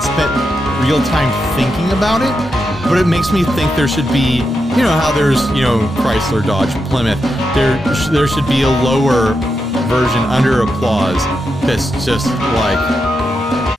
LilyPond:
<<
  \new Staff \with { instrumentName = "Celesta" } { \time 4/4 \key aes \major \tempo 4 = 191 aes''8 f'''8 ees'''4 des'''4. c'''8~ | c'''2. bes''4 | c'''4 ees'''4 ees'''4 c'''8 bes''8~ | bes''2~ bes''8 r8 bes''4 |
c'''4 ees'''4 des'''4 c'''8 bes''8~ | bes''2~ bes''8 r4. | aes''4 f'''4 ees'''8 c'''4 bes''8 | bes''8 aes''8 g''4. r8 bes''4 |
c'''4 des'''8. des'''4.~ des'''16 c'''8 | bes''2~ bes''8 c'''8 des'''8 ees'''8 | bes''8 f'''4 ees'''8 c'''8 bes''4 c'''8 | }
  \new Staff \with { instrumentName = "Distorted electric guitar" } { \clef bass \time 4/4 \key aes \major <des aes des'>2~ <des aes des'>8 <des aes des'>8 <des aes des'>8 <aes, ees aes>8~ | <aes, ees aes>2 <aes, ees aes>8 <aes, ees aes>4 r8 | <aes, ees aes>8 <aes, ees>8 <aes, ees>8 <aes, ees>8 <aes, ees>8 <aes, ees>8 <aes, ees>8 <ees bes ees'>8 | <ees bes>8 <ees bes>8 <ees bes>8 <ees bes>8 <ees bes>8 <ees bes>8 <ees bes>8 <ees bes ees'>8 |
<des aes des'>8 <des aes>8 <des aes>8 <des aes>8 <des aes>8 <des aes>8 <des aes>8 <ges, des ges>8 | <ges, des>8 <ges, des>8 <ges, des>8 <ges, des>8 <ges, des>8 <ges, des>8 <ges, des>8 <ges, des ges>8 | <aes, ees aes>8 <aes, ees>8 <aes, ees>8 <aes, ees>8 <aes, ees>8 <aes, ees>8 <aes, ees>8 <ees bes ees'>8 | <ees bes>8 <ees bes>8 <ees bes>8 <ees bes>8 <ees bes>8 <ees bes>8 <ees bes>8 <ees bes ees'>8 |
<des aes des'>8 <des aes>8 <des aes>8 <des aes>8 <des aes>8 <des aes>8 <des aes>8 <ges, des ges>8 | <ges, des>8 <ges, des>8 <ges, des>8 <ges, des>8 <ges, des>8 <ges, des>8 <ges, des>8 <ges, des ges>8 | r1 | }
  \new Staff \with { instrumentName = "Overdriven electric guitar" } { \clef bass \time 4/4 \key aes \major <des aes des'>2.~ <des aes des'>8 <aes, ees aes>8~ | <aes, ees aes>2.~ <aes, ees aes>8 r8 | <aes, ees aes>8 <aes, ees>8 <aes, ees>8 <aes, ees>8 <aes, ees>8 <aes, ees>8 <aes, ees>8 <ees bes ees'>8 | <ees bes>8 <ees bes>8 <ees bes>8 <ees bes>8 <ees bes>8 <ees bes>8 <ees bes>8 <ees bes ees'>8 |
<des aes des'>8 <des aes>8 <des aes>8 <des aes>8 <des aes>8 <des aes>8 <des aes>8 <ges, des ges>8 | <ges, des>8 <ges, des>8 <ges, des>8 <ges, des>8 <ges, des>8 <ges, des>8 <ges, des>8 <ges, des ges>8 | <aes, ees aes>8 <aes, ees>8 <aes, ees>8 <aes, ees>8 <aes, ees>8 <aes, ees>8 <aes, ees>8 <ees bes ees'>8 | <ees bes>8 <ees bes>8 <ees bes>8 <ees bes>8 <ees bes>8 <ees bes>8 <ees bes>8 <ees bes ees'>8 |
<des aes des'>8 <des aes>8 <des aes>8 <des aes>8 <des aes>8 <des aes>8 <des aes>8 <ges, des ges>8 | <ges, des>8 <ges, des>8 <ges, des>8 <ges, des>8 <ges, des>8 <ges, des>8 <ges, des>8 <ges, des ges>8 | <ees bes ees'>2.~ <ees bes ees'>8 <aes, ees aes>8 | }
  \new Staff \with { instrumentName = "Picked electric bass" } { \clef bass \time 4/4 \key aes \major des,4 des,8 des,8 f,4 des,8 aes,,8 | aes,,4 aes,,8 aes,,8 c,4 aes,,8 aes,,8 | aes,,8 aes,,8 aes,,8 aes,,8 des,4 f,8 ees,8 | ees,8 ees,8 des,8 ees,8 bes,4 g,8 ees,8 |
des,8 des,8 des,8 des,8 f,4 des,8 ges,,8 | ges,,8 ges,,8 ees,8 ges,,8 des,4 bes,,8 ges,,8 | aes,,8 aes,,8 aes,,8 aes,,8 des,4 aes,,8 ees,8 | ees,8 ees,8 des,8 ees,8 bes,4 g,8 ees,8 |
des,8 des,8 des,8 des,8 f,4 g,8 ges,,8 | ges,,8 ges,,8 ees,8 ges,,8 des,4 bes,,8 d,8 | ees,4 ees,8 ees,8 g,4 g,,8 aes,,8 | }
  \new DrumStaff \with { instrumentName = "Drums" } \drummode { \time 4/4 <hho bd>8 bd16 bd16 <hho sn>8 bd8 <hho bd>4 <hho sn>8 bd8 | hho8 bd16 bd16 <hho sn>8 bd8 <hho bd>4 sn8 sn8 | <cymc bd>4 <hho sn>8 bd8 <hho bd>4 <hho sn>8 bd8 | hho4 <hho sn>8 bd8 <hho bd>4 <hho sn>8 bd8 |
<hho bd>4 <hho sn>8 bd8 <hho bd>4 <hho sn>8 bd8 | hho4 <hho sn>8 bd8 <hho bd>4 <hho sn>8 sn8 | <cymc bd>4 <hho sn>8 bd8 <hho bd>4 <hho sn>8 bd8 | hho4 <hho sn>8 bd8 <hho bd>4 <hho sn>8 bd8 |
<hho bd>4 <hho sn>8 bd8 <hho bd>4 <hho sn>8 bd8 | hho4 <hho sn>8 bd8 <hho bd>4 <hho sn>8 sn8 | <cymc bd>8 bd16 bd16 <hho sn>8 bd8 <hho bd>4 <hho sn>8 <cymc bd>8 | }
>>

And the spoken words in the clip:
spent real time thinking about it. Mm-hmm. But it makes me think there should be, you know, how there's, you know, Chrysler, Dodge, Plymouth. There, Right. sh- there should be a lower version under applause that's just like,